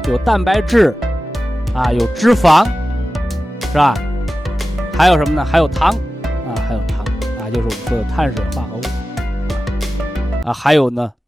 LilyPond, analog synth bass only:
\new Staff \with { instrumentName = "Analog synth bass" } { \clef bass \time 4/4 \key b \phrygian \tempo 4 = 92 c,8. c,8 r16 b,,16 r16 a,,8. b,,8 r16 a,,16 r16 | b,,8. d,8 r16 b,,16 r16 g,,8. g,,8. b,,8 | c,8. c,8 r16 b,,16 r16 a,,8. b,,8 r16 a,,16 r16 | b,,8. d,8 r16 b,,16 r16 g,,8. g,,8. b,,8 | }